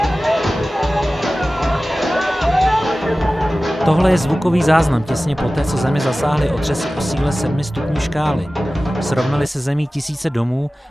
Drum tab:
RD |x-x-x-x-x-x-x-x-|x-x-x-x-x-x-----|----------------|----------------|
SD |---oo-------o---|---oo-------o---|----o-----------|------------o---|
T2 |----------------|----------------|------o--o-o----|------o--ooo----|
FT |----------------|--------------o-|o-oo--ooo-o---o-|o--o--ooo-o---o-|
BD |o-------o-o---o-|o-------o-o-----|o-o-----o-------|o-------o-------|

RD |----------------|----------------|
SD |----o-----------|------------o---|
T2 |------o--o-o----|------o--ooo----|
FT |o-oo--ooo-o---o-|o--o--ooo-o---o-|
BD |o-o-----o-------|o-------o-------|